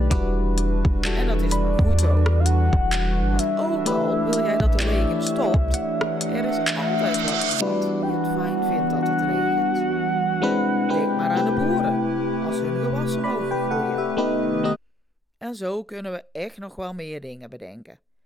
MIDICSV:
0, 0, Header, 1, 8, 480
1, 0, Start_track
1, 0, Key_signature, 1, "minor"
1, 0, Tempo, 937500
1, 57, Time_signature, 4, 2, 24, 8
1, 7559, End_track
2, 0, Start_track
2, 0, Title_t, "Synth pluck"
2, 0, Program_c, 0, 84
2, 58, Note_on_c, 0, 86, 63
2, 778, Note_on_c, 0, 83, 86
2, 1658, Note_off_c, 0, 86, 0
2, 2197, Note_off_c, 0, 83, 0
2, 2937, Note_on_c, 0, 78, 75
2, 4116, Note_off_c, 0, 78, 0
2, 7559, End_track
3, 0, Start_track
3, 0, Title_t, "Soft synth lead"
3, 0, Program_c, 1, 80
3, 778, Note_on_c, 1, 74, 103
3, 1228, Note_on_c, 1, 77, 83
3, 1236, Note_off_c, 1, 74, 0
3, 1256, Note_on_c, 1, 78, 120
3, 1264, Note_off_c, 1, 77, 0
3, 1736, Note_on_c, 1, 76, 113
3, 1743, Note_off_c, 1, 78, 0
3, 3416, Note_off_c, 1, 76, 0
3, 3420, Note_on_c, 1, 76, 91
3, 3899, Note_on_c, 1, 74, 97
3, 3907, Note_off_c, 1, 76, 0
3, 4108, Note_on_c, 1, 79, 69
3, 4116, Note_off_c, 1, 74, 0
3, 4142, Note_on_c, 1, 78, 93
3, 4150, Note_off_c, 1, 79, 0
3, 4379, Note_off_c, 1, 78, 0
3, 4382, Note_on_c, 1, 78, 97
3, 4603, Note_off_c, 1, 78, 0
3, 4621, Note_on_c, 1, 78, 122
3, 5580, Note_on_c, 1, 79, 126
3, 5588, Note_off_c, 1, 78, 0
3, 6538, Note_off_c, 1, 79, 0
3, 7259, Note_on_c, 1, 75, 90
3, 7559, Note_off_c, 1, 75, 0
3, 7559, End_track
4, 0, Start_track
4, 0, Title_t, "FM electric piano"
4, 0, Program_c, 2, 5
4, 0, Control_c, 2, 64, 127
4, 0, Note_on_c, 2, 57, 92
4, 0, Note_on_c, 2, 62, 82
4, 0, Note_on_c, 2, 63, 83
4, 0, Note_on_c, 2, 67, 83
4, 0, Note_on_c, 2, 71, 98
4, 53, Note_on_c, 2, 55, 93
4, 55, Note_off_c, 2, 62, 0
4, 55, Note_on_c, 2, 62, 82
4, 57, Note_on_c, 2, 64, 81
4, 60, Note_on_c, 2, 66, 82
4, 62, Note_off_c, 2, 71, 0
4, 62, Note_on_c, 2, 71, 98
4, 64, Control_c, 2, 64, 0
4, 65, Note_off_c, 2, 67, 0
4, 67, Note_off_c, 2, 57, 0
4, 69, Note_off_c, 2, 63, 0
4, 165, Control_c, 2, 64, 127
4, 435, Note_off_c, 2, 55, 0
4, 436, Note_off_c, 2, 62, 0
4, 437, Note_off_c, 2, 64, 0
4, 438, Note_off_c, 2, 66, 0
4, 439, Note_off_c, 2, 71, 0
4, 533, Note_on_c, 2, 55, 84
4, 535, Note_on_c, 2, 62, 74
4, 538, Note_on_c, 2, 64, 78
4, 540, Note_on_c, 2, 66, 78
4, 542, Note_on_c, 2, 69, 89
4, 1258, Note_off_c, 2, 55, 0
4, 1259, Note_off_c, 2, 62, 0
4, 1260, Note_off_c, 2, 64, 0
4, 1261, Note_off_c, 2, 66, 0
4, 1262, Note_off_c, 2, 69, 0
4, 1973, Note_on_c, 2, 57, 74
4, 1975, Note_on_c, 2, 62, 69
4, 1978, Note_on_c, 2, 64, 72
4, 1980, Note_on_c, 2, 67, 69
4, 1982, Note_on_c, 2, 71, 89
4, 1983, Control_c, 2, 64, 0
4, 2086, Control_c, 2, 64, 127
4, 2355, Note_off_c, 2, 57, 0
4, 2356, Note_off_c, 2, 62, 0
4, 2358, Note_off_c, 2, 64, 0
4, 2359, Note_off_c, 2, 67, 0
4, 2360, Note_off_c, 2, 71, 0
4, 2453, Note_on_c, 2, 57, 81
4, 2455, Note_on_c, 2, 62, 78
4, 2457, Note_on_c, 2, 64, 82
4, 2460, Note_on_c, 2, 67, 74
4, 2462, Note_on_c, 2, 73, 74
4, 2495, Note_on_c, 2, 74, 96
4, 2498, Note_off_c, 2, 73, 0
4, 3178, Note_off_c, 2, 57, 0
4, 3179, Note_off_c, 2, 62, 0
4, 3180, Note_off_c, 2, 64, 0
4, 3181, Note_off_c, 2, 67, 0
4, 3199, Note_off_c, 2, 74, 0
4, 3894, Note_on_c, 2, 55, 81
4, 3896, Note_on_c, 2, 62, 68
4, 3898, Note_on_c, 2, 64, 67
4, 3900, Note_on_c, 2, 66, 72
4, 3902, Note_on_c, 2, 71, 89
4, 3904, Control_c, 2, 64, 0
4, 3980, Control_c, 2, 64, 127
4, 4618, Note_off_c, 2, 55, 0
4, 4619, Note_off_c, 2, 62, 0
4, 4620, Note_off_c, 2, 64, 0
4, 4621, Note_off_c, 2, 66, 0
4, 4622, Note_off_c, 2, 71, 0
4, 5333, Note_on_c, 2, 56, 95
4, 5335, Note_on_c, 2, 60, 89
4, 5338, Note_on_c, 2, 62, 89
4, 5340, Note_on_c, 2, 64, 87
4, 5342, Control_c, 2, 64, 0
4, 5342, Note_on_c, 2, 71, 107
4, 5420, Control_c, 2, 64, 127
4, 5534, Note_off_c, 2, 56, 0
4, 5535, Note_off_c, 2, 60, 0
4, 5537, Note_off_c, 2, 62, 0
4, 5538, Note_off_c, 2, 64, 0
4, 5539, Note_off_c, 2, 71, 0
4, 5574, Note_on_c, 2, 56, 77
4, 5576, Note_on_c, 2, 60, 75
4, 5579, Note_on_c, 2, 62, 68
4, 5581, Note_on_c, 2, 64, 71
4, 5583, Note_on_c, 2, 71, 88
4, 5765, Note_off_c, 2, 56, 0
4, 5767, Note_off_c, 2, 60, 0
4, 5768, Note_off_c, 2, 62, 0
4, 5769, Note_off_c, 2, 64, 0
4, 5770, Note_off_c, 2, 71, 0
4, 5813, Note_on_c, 2, 57, 80
4, 5815, Note_on_c, 2, 60, 71
4, 5817, Note_on_c, 2, 64, 73
4, 5820, Note_on_c, 2, 67, 71
4, 5822, Note_on_c, 2, 71, 84
4, 5823, Control_c, 2, 64, 0
4, 5916, Control_c, 2, 64, 127
4, 6538, Note_off_c, 2, 57, 0
4, 6539, Note_off_c, 2, 60, 0
4, 6540, Note_off_c, 2, 64, 0
4, 6541, Note_off_c, 2, 67, 0
4, 6542, Note_off_c, 2, 71, 0
4, 6777, Note_on_c, 2, 83, 69
4, 6781, Note_on_c, 2, 74, 58
4, 6909, Note_off_c, 2, 83, 0
4, 6911, Note_off_c, 2, 74, 0
4, 6917, Note_on_c, 2, 79, 70
4, 6920, Note_on_c, 2, 71, 63
4, 7012, Note_off_c, 2, 79, 0
4, 7014, Note_off_c, 2, 71, 0
4, 7018, Note_on_c, 2, 78, 74
4, 7021, Note_on_c, 2, 69, 67
4, 7150, Note_off_c, 2, 78, 0
4, 7151, Note_off_c, 2, 69, 0
4, 7157, Note_on_c, 2, 76, 64
4, 7160, Note_on_c, 2, 67, 56
4, 7254, Note_off_c, 2, 67, 0
4, 7254, Note_on_c, 2, 57, 82
4, 7256, Note_on_c, 2, 59, 77
4, 7258, Note_on_c, 2, 63, 78
4, 7260, Note_on_c, 2, 67, 74
4, 7262, Note_on_c, 2, 71, 86
4, 7263, Control_c, 2, 64, 0
4, 7343, Control_c, 2, 64, 127
4, 7385, Note_off_c, 2, 76, 0
4, 7455, Note_off_c, 2, 57, 0
4, 7456, Note_off_c, 2, 59, 0
4, 7457, Note_off_c, 2, 63, 0
4, 7458, Note_off_c, 2, 67, 0
4, 7459, Note_off_c, 2, 71, 0
4, 7493, Note_on_c, 2, 57, 79
4, 7495, Note_on_c, 2, 59, 75
4, 7497, Note_on_c, 2, 63, 74
4, 7500, Note_on_c, 2, 67, 74
4, 7502, Note_on_c, 2, 75, 84
4, 7559, Note_off_c, 2, 57, 0
4, 7559, Note_off_c, 2, 59, 0
4, 7559, Note_off_c, 2, 63, 0
4, 7559, Note_off_c, 2, 67, 0
4, 7559, Note_off_c, 2, 75, 0
4, 7559, End_track
5, 0, Start_track
5, 0, Title_t, "Analog synth pad"
5, 0, Program_c, 3, 89
5, 0, Note_on_c, 3, 51, 77
5, 0, Note_on_c, 3, 67, 85
5, 0, Note_on_c, 3, 71, 71
5, 0, Note_on_c, 3, 74, 67
5, 52, Note_off_c, 3, 51, 0
5, 52, Note_off_c, 3, 67, 0
5, 52, Note_off_c, 3, 74, 0
5, 56, Note_on_c, 3, 52, 77
5, 56, Note_on_c, 3, 62, 67
5, 56, Note_on_c, 3, 66, 89
5, 57, Note_on_c, 3, 55, 75
5, 1957, Note_off_c, 3, 55, 0
5, 1957, Note_off_c, 3, 66, 0
5, 1978, Note_on_c, 3, 57, 72
5, 1978, Note_on_c, 3, 67, 88
5, 2928, Note_off_c, 3, 67, 0
5, 2937, Note_on_c, 3, 78, 88
5, 3876, Note_off_c, 3, 52, 0
5, 3876, Note_off_c, 3, 62, 0
5, 3876, Note_off_c, 3, 71, 0
5, 3878, Note_off_c, 3, 57, 0
5, 3887, Note_off_c, 3, 78, 0
5, 3896, Note_on_c, 3, 52, 84
5, 3896, Note_on_c, 3, 55, 75
5, 3896, Note_on_c, 3, 59, 71
5, 3896, Note_on_c, 3, 62, 73
5, 3896, Note_on_c, 3, 66, 91
5, 5322, Note_off_c, 3, 52, 0
5, 5322, Note_off_c, 3, 55, 0
5, 5322, Note_off_c, 3, 59, 0
5, 5322, Note_off_c, 3, 66, 0
5, 5335, Note_on_c, 3, 48, 88
5, 5335, Note_on_c, 3, 71, 78
5, 5336, Note_on_c, 3, 56, 72
5, 5336, Note_on_c, 3, 64, 89
5, 5797, Note_off_c, 3, 62, 0
5, 5812, Note_off_c, 3, 56, 0
5, 5812, Note_off_c, 3, 64, 0
5, 5817, Note_on_c, 3, 64, 75
5, 5817, Note_on_c, 3, 67, 92
5, 5818, Note_on_c, 3, 57, 73
5, 7237, Note_off_c, 3, 48, 0
5, 7242, Note_off_c, 3, 64, 0
5, 7257, Note_on_c, 3, 51, 77
5, 7559, Note_off_c, 3, 51, 0
5, 7559, Note_off_c, 3, 57, 0
5, 7559, Note_off_c, 3, 67, 0
5, 7559, Note_off_c, 3, 71, 0
5, 7559, End_track
6, 0, Start_track
6, 0, Title_t, "808-style bass"
6, 0, Program_c, 4, 38
6, 57, Note_on_c, 4, 28, 116
6, 421, Note_off_c, 4, 28, 0
6, 435, Note_on_c, 4, 28, 97
6, 896, Note_off_c, 4, 28, 0
6, 916, Note_on_c, 4, 40, 92
6, 1377, Note_off_c, 4, 40, 0
6, 1398, Note_on_c, 4, 28, 106
6, 1637, Note_on_c, 4, 31, 102
6, 1645, Note_off_c, 4, 28, 0
6, 1732, Note_off_c, 4, 31, 0
6, 2355, Note_on_c, 4, 33, 101
6, 2586, Note_off_c, 4, 33, 0
6, 2837, Note_on_c, 4, 36, 99
6, 2933, Note_off_c, 4, 36, 0
6, 7559, End_track
7, 0, Start_track
7, 0, Title_t, "Reverse cymbal"
7, 0, Program_c, 5, 119
7, 2937, Note_on_c, 5, 60, 89
7, 3897, Note_off_c, 5, 60, 0
7, 7559, End_track
8, 0, Start_track
8, 0, Title_t, "Drums"
8, 56, Note_on_c, 9, 36, 105
8, 56, Note_on_c, 9, 42, 56
8, 108, Note_off_c, 9, 36, 0
8, 108, Note_off_c, 9, 42, 0
8, 295, Note_on_c, 9, 42, 64
8, 346, Note_off_c, 9, 42, 0
8, 434, Note_on_c, 9, 36, 91
8, 486, Note_off_c, 9, 36, 0
8, 537, Note_on_c, 9, 39, 115
8, 537, Note_on_c, 9, 42, 63
8, 588, Note_off_c, 9, 39, 0
8, 588, Note_off_c, 9, 42, 0
8, 775, Note_on_c, 9, 42, 76
8, 826, Note_off_c, 9, 42, 0
8, 916, Note_on_c, 9, 36, 90
8, 967, Note_off_c, 9, 36, 0
8, 1017, Note_on_c, 9, 42, 71
8, 1068, Note_off_c, 9, 42, 0
8, 1157, Note_on_c, 9, 37, 96
8, 1208, Note_off_c, 9, 37, 0
8, 1259, Note_on_c, 9, 42, 60
8, 1310, Note_off_c, 9, 42, 0
8, 1397, Note_on_c, 9, 36, 98
8, 1448, Note_off_c, 9, 36, 0
8, 1496, Note_on_c, 9, 42, 67
8, 1498, Note_on_c, 9, 39, 108
8, 1547, Note_off_c, 9, 42, 0
8, 1550, Note_off_c, 9, 39, 0
8, 1736, Note_on_c, 9, 42, 67
8, 1787, Note_off_c, 9, 42, 0
8, 1977, Note_on_c, 9, 42, 58
8, 2029, Note_off_c, 9, 42, 0
8, 2216, Note_on_c, 9, 42, 63
8, 2268, Note_off_c, 9, 42, 0
8, 2355, Note_on_c, 9, 36, 91
8, 2406, Note_off_c, 9, 36, 0
8, 2458, Note_on_c, 9, 39, 118
8, 2458, Note_on_c, 9, 42, 64
8, 2509, Note_off_c, 9, 39, 0
8, 2510, Note_off_c, 9, 42, 0
8, 2696, Note_on_c, 9, 42, 79
8, 2747, Note_off_c, 9, 42, 0
8, 2836, Note_on_c, 9, 36, 92
8, 2887, Note_off_c, 9, 36, 0
8, 2938, Note_on_c, 9, 42, 76
8, 2989, Note_off_c, 9, 42, 0
8, 3078, Note_on_c, 9, 37, 97
8, 3129, Note_off_c, 9, 37, 0
8, 3179, Note_on_c, 9, 42, 65
8, 3230, Note_off_c, 9, 42, 0
8, 3417, Note_on_c, 9, 42, 70
8, 3419, Note_on_c, 9, 39, 105
8, 3468, Note_off_c, 9, 42, 0
8, 3470, Note_off_c, 9, 39, 0
8, 3657, Note_on_c, 9, 42, 57
8, 3708, Note_off_c, 9, 42, 0
8, 3727, Note_on_c, 9, 42, 59
8, 3778, Note_off_c, 9, 42, 0
8, 3796, Note_on_c, 9, 42, 57
8, 3846, Note_off_c, 9, 42, 0
8, 3846, Note_on_c, 9, 42, 59
8, 3898, Note_off_c, 9, 42, 0
8, 7559, End_track
0, 0, End_of_file